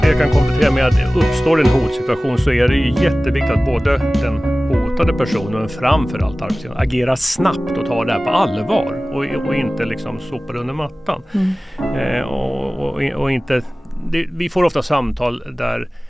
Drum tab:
CC |--------x--x----|----------------|----------------|----------------|
HH |oooooooo--------|----------------|----------------|----------------|
SD |-o--o---o--o----|----o-------o---|----o-------o---|----------------|
BD |o-o---o-o--o----|o-o-----o-o-----|o-o-----o-o---o-|----------------|

CC |----------------|----------------|
HH |----------------|----------------|
SD |----------------|----------------|
BD |----------------|----------------|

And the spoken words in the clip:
Det, jag kan komplettera med att uppstår en hotsituation så är det ju jätteviktigt att både den hotade personen men framförallt arbetsgivaren agerar snabbt och tar det här på allvar och, och inte liksom sopar under mattan. Mm. Eh, och, och, och, inte, det, vi får ofta samtal där